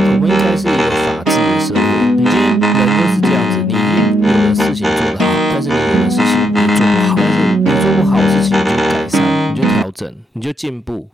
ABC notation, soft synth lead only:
X:1
M:4/4
L:1/8
Q:1/4=122
K:D#phr
V:1 name="Soft synth lead" clef=bass
=G,4- G, z3 | B,2 G,2 F,2 F, G,- | G,4- G, z3 | B,2 G,2 F,2 F, =G,- |
=G,4- G, z3 |]